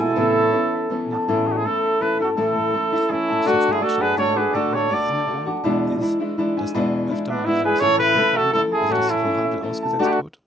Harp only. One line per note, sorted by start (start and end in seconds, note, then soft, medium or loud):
0.00 2.41 E4 medium
0.00 1.32 B4 medium
0.00 0.74 E5 medium
0.00 0.16 F#5 medium
0.00 0.23 G#5 medium
0.00 0.27 B5 medium
0.17 0.54 A4 medium
0.37 2.29 C#5 medium
0.54 0.91 A4 medium
0.74 1.84 E5 medium
0.92 1.28 A4 medium
1.12 2.20 A5 medium
1.29 1.65 A4 medium
1.66 2.01 A4 medium
1.84 2.92 E5 medium
2.02 2.37 A4 medium
2.20 3.28 A5 medium
2.38 2.74 A4 medium
2.74 3.09 A4 medium
2.92 4.65 E5 medium
3.09 5.29 A4 medium
3.28 4.00 A5 medium
3.46 3.80 D5 loud
3.80 4.17 D5 medium
4.00 5.10 A5 medium
4.18 4.53 D5 medium
4.36 5.47 D6 medium
4.53 4.90 D5 medium
4.91 5.27 D5 medium
5.11 6.55 A5 medium
5.27 7.12 D5 medium
5.47 6.69 D6 medium
5.64 6.02 E4 medium
6.02 6.38 E4 medium
6.21 7.29 E5 medium
6.38 6.74 E4 medium
6.57 7.65 G#5 medium
6.74 7.10 E4 medium
7.10 7.46 E4 medium
7.29 8.35 E5 medium
7.47 10.08 E4 medium
7.65 7.88 G#5 medium
7.82 8.16 A4 medium
8.16 8.52 A4 medium
8.35 9.44 E5 medium
8.52 8.88 A4 medium
8.71 9.82 A5 medium
8.88 9.23 A4 medium
9.24 9.62 A4 medium
9.44 10.22 E5 medium
9.62 10.22 A4 medium
9.83 10.22 A5 medium
9.99 10.22 D5 medium